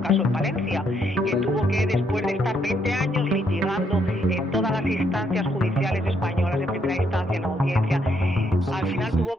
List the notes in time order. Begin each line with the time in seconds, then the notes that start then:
0.09 G3
0.25 B2
0.40 D3
0.55 G2
0.71 G2
0.86 B2
1.02 G2
1.17 G3
1.32 B2
1.48 D3
1.63 G2
1.78 G2
1.94 B2
2.09 G2
2.24 G3
2.39 B2
2.55 D3
2.70 G2
2.85 G2
3.01 D3
3.16 D3
3.31 G3
3.47 G2
3.62 G3
3.77 F#3
3.93 F#2
4.08 A2
4.23 F#2
4.38 C#3
4.54 A2
4.69 C#3
4.85 F#2
5.00 F#2
5.15 A2
5.30 F#2
5.46 C#3
5.61 A2
5.76 C#3
5.91 F#2
6.07 F#2
6.22 A2
6.38 F#2
6.53 C#3
6.68 A2
6.84 C#3
6.99 F#2
7.14 F#2
7.29 A2
7.45 F#2
7.60 C#3
7.76 A2
7.91 C#3
8.06 F#2
8.21 F#2
8.36 A2
8.52 F#2
8.67 C#3
8.83 G2
8.98 B2
9.13 E2